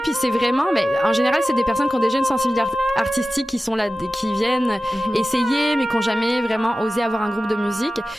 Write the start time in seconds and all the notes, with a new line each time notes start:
Already playing: A#4
0.14 C5
0.57 D#5
0.65 C#5
1.44 C5
2.79 C5
2.91 C#5
3.79 C5
5.33 B4
5.51 A#4
6.56 A#3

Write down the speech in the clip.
Puis c'est vraiment, mais en général, c'est des personnes qui ont déjà une sensibilité art- artistique, qui sont là, qui viennent essayer, mais qui n'ont jamais vraiment osé avoir un groupe de musique.